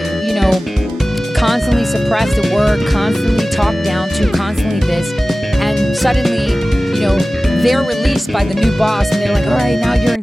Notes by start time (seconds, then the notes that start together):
Already playing: E2 F3 B3 D4 E4 G#4 D5
0.05 hi-hat pedal, ride
0.27 F3 B3 D4 E4 G#4, muted slap bass stroke, hi-hat pedal, ride
0.42 D2, kick, ride
0.52 snare, hi-hat pedal, ride
0.66 G#2, snare
0.76 F3 B3 D4 E4 G#4, kick, hi-hat pedal, ride
0.89 muted slap bass stroke, ride
1.00 G#1 A#2 D#3 G#3 C#4 F#4 B4, kick, hi-hat pedal, ride
1.14 snare
1.24 hi-hat pedal, ride
1.37 D#5, kick, ride
1.47 snare, hi-hat pedal, ride
1.61 B1
1.71 C#2 A#2 D#3 G#3 C#4 F4 C#5, kick, hi-hat pedal, ride
1.85 snare
1.95 hi-hat pedal, ride
2.19 B1 A#2 D#3 G#3 C#4 G#4 C#5, hi-hat pedal, ride
2.32 kick, snare, ride
2.43 A#2, snare, hi-hat pedal, ride
2.57 C#2, snare
2.67 C#2 A#2 D#3 G#3 C#4 D#4 A#4, kick, hi-hat pedal, ride
2.80 C#2, ride
2.90 F#2 A#2 D#3 G#3 C#4 F4, kick, hi-hat pedal, ride
3.15 B4, hi-hat pedal, ride
3.28 kick, snare, ride
3.38 C#5, snare, hi-hat pedal, ride
3.52 F2
3.62 E2 D3 F3 G#3 B3 E4 D5, kick, hi-hat pedal, ride
3.86 hi-hat pedal, ride
4.09 D2 D3 F3 G#3 B3 F4, hi-hat pedal, ride
4.23 kick, snare, ride
4.34 E2, snare, hi-hat pedal, ride
4.48 snare
4.56 G#2 D3 F3 G#3 B3 D4, kick, hi-hat pedal, ride
4.70 ride
4.81 G#1 A#2 D#3 G#3 C#4 F#4 B4, kick, hi-hat pedal, ride
5.05 hi-hat pedal, ride
5.18 D#5, kick, snare, ride
5.29 snare, hi-hat pedal, ride
5.43 G#2
5.53 C#2 A#2 D#3 G#3 C#4 F4 C#5, kick, hi-hat pedal, ride
5.77 hi-hat pedal, ride
5.99 B1 A#2 D#3 G#3 C#4 F4 C#5, hi-hat pedal, ride
6.14 kick, ride
6.25 A#2, snare, hi-hat pedal, ride
6.38 C#2
6.47 C#2 A#2 D#3 G#3 C#4 F4 A#4, kick, hi-hat pedal, ride
6.61 G#1, ride
6.71 F#2 A#2 D#3 G#3 C#4 F4, kick, hi-hat pedal, ride
6.85 snare
6.94 B4, hi-hat pedal, ride
7.09 kick, snare, ride
7.18 C#5, snare, hi-hat pedal, ride
7.33 D#2
7.44 E2 D3 F3 G#3 B3 E4 D5, kick, hi-hat pedal, ride
7.58 snare
7.68 hi-hat pedal, ride
7.92 D3 F3 G#3 B3 C#4, muted slap bass stroke, hi-hat pedal, ride
8.05 D2, kick, snare, ride
8.15 snare, hi-hat pedal, ride
8.29 G#2, snare
8.39 D3 F3 G#3 B3 E4, kick, hi-hat pedal, ride
8.53 muted slap bass stroke, ride
8.57 C#5
8.63 G#1 A#2 D#3 G#3 C#4 F#4 B4, kick, hi-hat pedal, ride
8.87 hi-hat pedal, ride
9.00 D#5, kick, ride
9.11 snare, hi-hat pedal, ride
9.25 G#2
9.34 C#2 A#2 D#3 G#3 C#4 F4 C#5, kick, hi-hat pedal, ride
9.59 D#5, hi-hat pedal, ride
9.82 B1 A#2 D#3 G#3 C#4 F4 D#5, hi-hat pedal, ride
9.96 kick, ride
10.06 A#2, snare, hi-hat pedal, ride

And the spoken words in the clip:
you know, constantly suppressed at work, constantly talked down to, constantly this, and suddenly, you know, they're released by the new boss and they're like, all right, now you're in